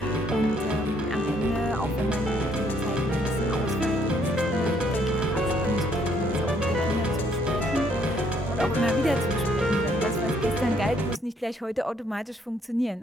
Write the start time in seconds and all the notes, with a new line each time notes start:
Already playing: G1
0.01 D3 B3 F#4 B4, high bongo, high conga
0.15 high bongo, high conga, high timbale, short guiro
0.29 D2 F#3 D4 A4 D5, high bongo, high conga, high timbale, short guiro
0.44 high bongo, high conga, long guiro
0.57 D3 F#4 G4 F#5, high conga, high timbale
0.70 D2, high bongo, low bongo, high conga, high timbale, low timbale, short guiro
0.85 D3 A3 F#4 A4, high bongo, high conga, short guiro
0.99 D3 F3 F4, high bongo, high conga, high timbale, long guiro
1.14 D3 G4, high bongo, high conga
1.27 C4 C5, high bongo, high conga, high timbale, short guiro
1.41 G1 D3 G4, low bongo, high conga, low timbale, short guiro
1.56 G3 G4, low bongo, high conga, long guiro
1.70 B1 B3 B4, high conga
1.82 C2 G2 A#4 B4, low bongo, high conga, short guiro
1.98 G#2 G3 G4 C5, low bongo, high conga, low timbale, short guiro
2.11 G2 B4, high bongo, high conga, high timbale, long guiro, maracas
2.26 E2 G3 G4 A4 G5, high bongo, high conga, maracas
2.41 C4 C5 E5, high bongo, high conga, high timbale, short guiro, maracas
2.53 F2 G2 C4 A4 C5 E5, high bongo, high conga, low conga, high timbale, short guiro, maracas
2.67 E2 G4, high bongo, high conga, long guiro, maracas
2.82 C4 C5 E5, high conga, high timbale, maracas
2.97 C2, high bongo, low bongo, high conga, high timbale, short guiro, maracas
3.10 G2 G3 G4 A#4 G5, high bongo, high conga, short guiro, maracas
3.25 G3 G4 G5, high bongo, high timbale, long guiro, maracas
3.38 E2 A#3 A4 A#4 C5, high bongo, high conga, maracas
3.53 high bongo, high conga, high timbale, short guiro, maracas
3.65 E2 G2 G3 G4 G5, high bongo, high conga, high timbale, short guiro, maracas
3.80 C2 E4, high bongo, high conga, high timbale, long guiro, maracas
3.95 A#3 A#4 C5, high conga, maracas
4.09 F2 G2 A#3 A#4 C5, high bongo, low bongo, high conga, high timbale, short guiro, maracas
4.22 A#2 A3 A4 C5 D5, high bongo, high conga, short guiro, maracas
4.37 A2 C5, high bongo, high conga, high timbale, long guiro, maracas
4.50 F2 F3 F4 B4 F5, high bongo, high conga, maracas
4.66 A3 A4 C5, high bongo, high conga, high timbale, short guiro, maracas
4.78 C2 G2 A3 A4 B4 C5, high bongo, high conga, low conga, high timbale, short guiro, maracas
4.92 F2 A4, high bongo, high conga, low conga, long guiro, maracas
5.07 A3 A4 C5, high conga, high timbale, maracas
5.21 F#1, high bongo, low bongo, high conga, high timbale, low timbale, short guiro, maracas
5.34 A2 F#3 F#4 C#5 F#5, high bongo, high conga, short guiro, maracas
5.49 F#3 F#4 F#5, high bongo, high conga, high timbale, long guiro, maracas
5.64 G#2 A3 A4 B4 C#5, high bongo, high conga, maracas
5.78 high bongo, high conga, high timbale, short guiro, maracas
5.92 F1 F#2 F3 F4 A4 F5, high bongo, high conga, high timbale, short guiro, maracas
6.04 C2 F4, high bongo, high conga, high timbale, long guiro, maracas
6.20 A3 A4 C5, high conga, maracas
6.32 E1 A2 A3 A4 C5, high bongo, low bongo, high conga, high timbale, short guiro, maracas
6.36 C5
6.47 B2 G#3 G#4 B4 D5, high bongo, high conga, short guiro, maracas
6.61 G#2 C#5, high bongo, high conga, high timbale, long guiro, maracas
6.75 G#2 E3 E4 B4 E5, high bongo, high conga, maracas
6.90 G#3 G#4 B4, high bongo, high conga, high timbale, short guiro, maracas
7.03 B1 G#2 G#3 G#4 B4, high bongo, high conga, low conga, high timbale, short guiro, maracas
7.19 high bongo, high conga, long guiro, maracas
7.33 G#3 G#4 B4, high conga, high timbale, maracas
7.46 G1 B2 D#5, high bongo, low bongo, high conga, high timbale, low timbale, short guiro, maracas
7.61 C#3 F3 F4 E5 F5, high bongo, high conga, short guiro, maracas
7.75 A#2 F3 F4 D5 F5, high bongo, high conga, high timbale, long guiro, maracas
7.90 G2 A#3 A#4 C5 D5, high bongo, high conga, maracas
8.03 high bongo, high conga, high timbale, short guiro, maracas
8.17 F#1 A2 F#3 F#4 C5 F#5, high bongo, high conga, high timbale, short guiro, maracas
8.32 high bongo, high conga, high timbale, long guiro, maracas
8.46 A#3 A#4 C#5, high conga, maracas
8.60 F1 F#2 A#3 A#4 C#5, high bongo, low bongo, high conga, high timbale, short guiro, maracas
8.74 G#2 G#3 G#4 C5, high bongo, high conga, short guiro, maracas
8.88 high bongo, high conga, high timbale, long guiro, maracas
9.02 F2 F3 F4 A#4 F5, high bongo, high conga, maracas
9.15 G#3 G#4 C5, high bongo, high conga, high timbale, short guiro, maracas
9.30 C2 F2 G#3 G#4 C5, high bongo, high conga, low conga, high timbale, short guiro, maracas
9.44 F2 G#4, high bongo, high conga, low conga, long guiro, maracas
9.59 F2 G#3 G#4 A#4 C5, high conga, high timbale, maracas
9.73 D2, high bongo, low bongo, high conga, high timbale, short guiro, maracas
9.87 G#2 F3 F4 C5 F5, high bongo, high conga, short guiro, maracas
10.01 F2 F3 F4 A4 F5, high bongo, high conga, high timbale, long guiro, maracas
10.15 D2 A3 F4 A4 C5, high bongo, high conga, maracas
10.28 D2 G4, high bongo, high conga, high timbale, short guiro, maracas
10.42 G1 F2 F3 F4 A4 F5, high bongo, high conga, high timbale, short guiro, maracas
10.56 B4, high bongo, high conga, high timbale, long guiro, maracas
10.60 G2
10.70 B3 B4 D5, high conga, high timbale, maracas
10.84 G1 B3 B4 D5, high bongo, low bongo, high conga, short guiro, maracas
10.98 B3 B4 D5, high bongo, high conga, low timbale, short guiro, maracas
11.12 high conga, high timbale